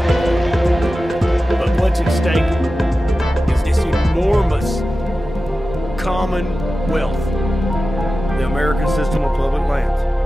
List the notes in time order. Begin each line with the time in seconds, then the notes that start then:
Already playing: D2
0.06 A1 E3 B3 C4 A4 B4 E5 B5, kick, low conga, shaker
0.11 A4
0.25 high conga, shaker
0.37 G4
0.53 C2 A4, cross-stick, high conga, shaker
0.65 kick, shaker
0.82 G4 A4, high conga, shaker
0.93 A4, shaker
1.10 B4, cross-stick, shaker
1.21 B1 G4 A4, kick, low conga, shaker
1.38 shaker
1.50 E4 A4, cross-stick, high conga
1.66 A1 B4, high conga, shaker
1.78 A1, kick, cross-stick, shaker
1.95 shaker
2.04 D2 E3 A3 D4 D5 D6, cross-stick, low conga
2.09 A4
2.23 shaker
2.35 E4 A4, kick, low conga, shaker
2.52 shaker
2.64 G4, shaker
2.80 A1 E4, cross-stick, high conga, shaker
2.92 kick, shaker
3.08 G4 A4, high conga, shaker
3.19 A3 D4 E4 A4, cross-stick, low conga, shaker
3.36 C5, cross-stick, shaker
3.48 D2 A3 D4 E4 G4 A4, kick, low conga, shaker
3.65 shaker
3.76 G4 A4, high conga, shaker
3.93 C2 A3 D4 E4 A4 C5, cross-stick, high conga, shaker
4.05 A1, kick, high tom, shaker
4.21 mid tom, shaker
4.33 A1 A4 D5, mid tom, low conga, shaker
4.49 floor tom, shaker
4.59 D3 G3 A3 B3 D4 A4 B4 D5, low conga
4.64 G4
4.78 high conga
5.06 A4, high conga
5.35 high conga
5.46 G4, low conga
5.74 E4, low conga
6.03 D4, high conga
6.20 high conga
6.60 D4, low conga
6.85 E3 G3 C4 E4 G4 C5, low conga
6.90 G4
7.05 high conga
7.33 G4, high conga
7.62 high conga
7.73 E4, low conga
8.01 E4, low conga
8.29 G4, high conga
8.47 high conga
8.86 E4, low conga
9.12 E3 B3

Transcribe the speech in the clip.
But what's at stake is this enormous common wealth, the American system of public lands.